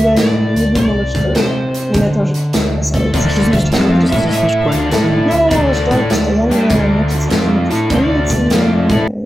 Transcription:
Already playing: D2 E5
0.15 A2 D5, snare, closed hi-hat
0.54 D2, closed hi-hat
0.75 C2 D5, kick, closed hi-hat
1.15 D2, kick, closed hi-hat
1.34 C3 C5, snare, closed hi-hat
1.74 closed hi-hat
1.94 D3, kick, closed hi-hat
2.34 closed hi-hat
2.53 D2, snare, closed hi-hat
2.94 F3 A4, kick, closed hi-hat
3.13 D2 D3 A3 D4 F4 D5, kick, closed hi-hat
3.35 snare
3.51 D2 D3 A4 F5, kick, closed hi-hat
3.55 A3
3.72 F2 F3 C4 F4, snare, closed hi-hat
4.08 A3 E5
4.12 A2 A3 E4 A4, kick, closed hi-hat
4.27 A3 F4 D#5 E5
4.33 closed hi-hat
4.68 D3 A3 E4 F5
4.72 D2 A3 D4 F4 D5, closed hi-hat
4.86 D5
4.90 A2 A3 E4 A4, snare, closed hi-hat
5.28 D2 D4 E5, closed hi-hat
5.32 D3 A3
5.49 D2 D3 A3 D4 D5, kick, closed hi-hat
5.72 snare
5.91 A2 A3 E4 A4, kick, closed hi-hat
6.10 D2 D3 A3, snare, closed hi-hat
6.49 G2 G3 D4 G4, closed hi-hat
6.69 D2 D3 A3 D4, kick, closed hi-hat
7.10 A3 D4 F4, closed hi-hat
7.29 F2 F3 C4 F4, snare, closed hi-hat
7.70 A2 A3 E4 A4, closed hi-hat
7.90 D2 D3 A3 D4, kick, closed hi-hat
7.95 D5
8.30 D2 D3 A3, kick, closed hi-hat
8.50 F2 F3 C4 F4, snare, closed hi-hat
8.90 A2 E3 A3 E4 A4 D5 E5, kick, closed hi-hat

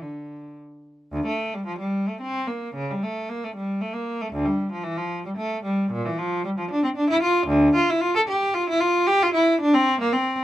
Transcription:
0.01 D3
1.13 D2
1.27 A3
1.54 G3
1.66 F3
1.79 G3
2.08 A3
2.21 C4
2.47 A#3
2.74 C#3
2.90 G3
3.03 A3
3.29 A#3
3.44 A3
3.56 G3
3.81 A3
3.93 A#3
4.21 A3
4.33 D2
4.45 G3
4.72 F3
4.84 E3
4.97 F3
5.25 G3
5.37 A3
5.64 G3
5.91 A#2
6.05 E3
6.18 F3
6.45 G3
6.58 F3
6.71 D4
6.84 C4
6.96 D4
7.10 E4
7.23 F4
7.47 D2
7.75 F4
7.90 E4
8.01 F4
8.16 A4
8.28 G4
8.54 F4
8.69 E4
8.80 F4
9.07 G4
9.23 F4
9.34 E4
9.61 D4
9.74 C4
10.01 A#3
10.13 C4

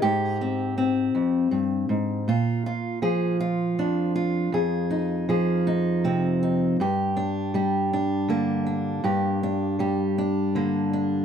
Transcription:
Already playing: G#4
0.02 G#2 G4
0.41 C4
0.78 C4
1.15 F2
1.51 G2
1.89 G#2
2.28 A#2 F4
2.66 F4
3.02 F3 G#4
3.40 F4
3.79 F2 D4
4.16 F4
4.52 F2 G#4
4.91 D#4
5.29 F3 G#4
5.67 D#4
6.04 C3 C4
6.43 D#4
6.80 G2 G4
7.17 D4
7.54 G3 G4
7.93 D4
8.28 D3 A#3
8.66 D4
9.04 G2 G4
9.43 D4
9.79 G3 G4
10.18 D4
10.55 D3 A#3
10.93 D4

